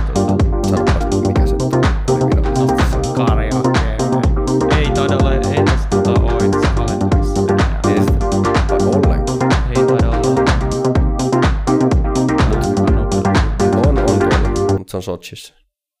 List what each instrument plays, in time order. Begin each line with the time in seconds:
0.15 analog synth bass G2, analog polysynth A#3 D4 F4 G4, open hi-hat
0.29 analog synth bass G2, closed hi-hat
0.40 analog synth bass G1, kick, closed hi-hat
0.52 analog synth bass G2, analog polysynth A#3 D4 F4 G4
0.63 analog synth bass G2, open hi-hat
0.76 analog synth bass G1, analog polysynth A#3 D4 F4 G4, closed hi-hat
0.88 analog synth bass G1, kick, clap, closed hi-hat
1.00 analog polysynth A#3 D4 F4 G4, closed hi-hat
1.12 analog synth bass G2, open hi-hat
1.25 analog synth bass G2, closed hi-hat
1.35 analog synth bass C2, analog polysynth A#3 C4 D#4 G4, kick, closed hi-hat
1.60 analog synth bass C3, open hi-hat
1.72 analog synth bass C3, analog polysynth A#3 C4 D#4 F4, closed hi-hat
1.84 analog synth bass C2, kick, clap, closed hi-hat
2.07 analog synth bass C3, analog polysynth A#3 C4 D#4 G4, open hi-hat
2.21 analog synth bass C3, closed hi-hat
2.32 analog synth bass C2, kick, closed hi-hat
2.44 analog synth bass C3, analog polysynth A#3 C4 D#4 G4, clap
2.56 analog synth bass C3, open hi-hat
2.68 analog synth bass C2, analog polysynth A#3 C4 D#4 G4, closed hi-hat
2.80 analog synth bass C2, kick, clap, closed hi-hat
2.92 analog polysynth A#3 C4 D#4 G4, closed hi-hat
3.03 analog synth bass C3, open hi-hat
3.17 analog synth bass C3, closed hi-hat
3.27 analog synth bass C2, analog polysynth A#3 C4 D#4 G4, kick, closed hi-hat
3.41 analog synth bass C3
3.51 analog synth bass C3, open hi-hat
3.64 analog synth bass C3, analog polysynth A#3 C4 D#4 F4, closed hi-hat
3.76 analog synth bass C2, kick, clap, closed hi-hat
3.99 analog synth bass C3, analog polysynth A#3 C4 D#4 G4, open hi-hat
4.12 analog synth bass C3, closed hi-hat
4.23 analog synth bass C2, kick, closed hi-hat
4.36 analog synth bass C3, analog polysynth A#3 C4 D#4 G4
4.47 analog synth bass C3, open hi-hat
4.60 analog synth bass C2, analog polysynth A#3 C4 D#4 G4, closed hi-hat
4.72 analog synth bass C2, kick, clap, closed hi-hat
4.85 analog polysynth A#3 D4 F4 G4, closed hi-hat
4.95 analog synth bass G2, open hi-hat
5.08 analog synth bass G2, closed hi-hat
5.19 analog synth bass G1, analog polysynth A#3 D4 F4 G4, kick, closed hi-hat
5.43 analog synth bass G2, open hi-hat
5.57 analog synth bass G2, analog polysynth A#3 D4 F4 G4, closed hi-hat
5.68 analog synth bass G1, kick, clap, closed hi-hat
5.91 analog synth bass G2, analog polysynth A#3 D4 F4 G4, open hi-hat
6.05 analog synth bass G2, closed hi-hat
6.16 analog synth bass G1, kick, closed hi-hat
6.28 analog synth bass G2, analog polysynth A#3 D4 F4 G4, clap
6.40 analog synth bass G2, open hi-hat
6.52 analog synth bass G1, analog polysynth A#3 D4 F4 G4, closed hi-hat
6.64 analog synth bass G1, kick, clap, closed hi-hat
6.76 analog polysynth A#3 D4 F4 G4, closed hi-hat
6.88 analog synth bass G2, open hi-hat
7.01 analog synth bass G2, closed hi-hat
7.11 analog synth bass G1, analog polysynth A#3 D4 F4 G4, kick, closed hi-hat
7.36 analog synth bass G2, open hi-hat
7.49 analog synth bass G2, analog polysynth A#3 D4 F4 G4, closed hi-hat
7.60 analog synth bass G1, kick, clap, closed hi-hat
7.84 analog synth bass G2, analog polysynth A#3 D4 F4 G4, open hi-hat
7.97 analog synth bass G2, closed hi-hat
8.08 analog synth bass G1, kick, closed hi-hat
8.20 analog synth bass G2, analog polysynth A#3 D4 F4 G4, open hi-hat
8.32 analog synth bass G2, open hi-hat
8.44 analog synth bass G1, analog polysynth A#3 D4 F4 G4, clap, closed hi-hat
8.56 analog synth bass G1, kick, clap, closed hi-hat
8.69 analog polysynth A#3 D4 F4 G4, closed hi-hat
8.80 analog synth bass G2, open hi-hat
8.93 analog synth bass G2, closed hi-hat
9.03 analog synth bass C2, analog polysynth A#3 C4 D#4 G4, kick, closed hi-hat
9.27 analog synth bass C3, open hi-hat
9.40 analog synth bass C3, analog polysynth A#3 C4 D#4 F4, closed hi-hat
9.51 analog synth bass C2, kick, clap, closed hi-hat
9.75 analog synth bass C3, analog polysynth A#3 C4 D#4 G4, open hi-hat
9.89 analog synth bass C3, closed hi-hat
9.99 analog synth bass C2, kick, closed hi-hat
10.12 analog synth bass C3, analog polysynth A#3 C4 D#4 G4, clap
10.24 analog synth bass C3, open hi-hat
10.36 analog synth bass C2, analog polysynth A#3 C4 D#4 G4, closed hi-hat
10.47 analog synth bass C2, kick, clap, closed hi-hat
10.60 analog polysynth A#3 C4 D#4 G4, closed hi-hat
10.71 analog synth bass C3, open hi-hat
10.85 analog synth bass C3, closed hi-hat
10.95 analog synth bass C2, analog polysynth A#3 C4 D#4 G4, kick, closed hi-hat
11.08 analog synth bass C3
11.19 analog synth bass C3, open hi-hat
11.32 analog synth bass C3, analog polysynth A#3 C4 D#4 F4, closed hi-hat
11.43 analog synth bass C2, kick, clap, closed hi-hat
11.67 analog synth bass C3, analog polysynth A#3 C4 D#4 G4, open hi-hat
11.80 analog synth bass C3, closed hi-hat
11.91 analog synth bass C2, kick, closed hi-hat
12.04 analog synth bass C3, analog polysynth A#3 C4 D#4 G4
12.15 analog synth bass C3, open hi-hat
12.28 analog synth bass C2, analog polysynth A#3 C4 D#4 G4, closed hi-hat
12.39 analog synth bass C2, kick, clap, closed hi-hat
12.52 analog polysynth A#3 D4 F4 G4, closed hi-hat
12.64 analog synth bass G2, open hi-hat
12.77 analog synth bass G2, closed hi-hat
12.87 analog synth bass G1, analog polysynth A#3 D4 F4 G4, kick, closed hi-hat
13.12 analog synth bass G2, open hi-hat
13.25 analog synth bass G2, analog polysynth A#3 D4 F4 G4, closed hi-hat
13.36 analog synth bass G1, kick, clap, closed hi-hat
13.59 analog synth bass G2, analog polysynth A#3 D4 F4 G4, open hi-hat
13.73 analog synth bass G2, closed hi-hat
13.84 analog synth bass G1, kick, closed hi-hat
13.96 analog synth bass G2, analog polysynth A#3 D4 F4 G4, clap
14.08 analog synth bass G2, open hi-hat
14.20 analog synth bass G1, analog polysynth A#3 D4 F4 G4, closed hi-hat
14.32 analog synth bass G1, kick, clap, closed hi-hat
14.44 analog polysynth A#3 D4 F4 G4, closed hi-hat
14.56 analog synth bass G2, open hi-hat
14.69 analog synth bass G2, closed hi-hat